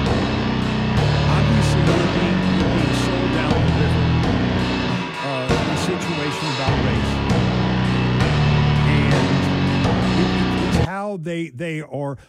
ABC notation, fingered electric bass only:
X:1
M:4/4
L:1/16
Q:"Swing" 1/4=66
K:Bdor
V:1 name="Fingered electric bass" clef=bass
B,,,,4 D,,,4 F,,,3 B,,,,4 E,,,- | E,,,2 B,,,,3 z8 C,,,3 | B,,,,4 D,,,4 F,,,3 B,,,,4 E,,, |]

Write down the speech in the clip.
Obviously, we're being, we're being sold down the river uh, the situation about race. And it, it, it's how they, they are.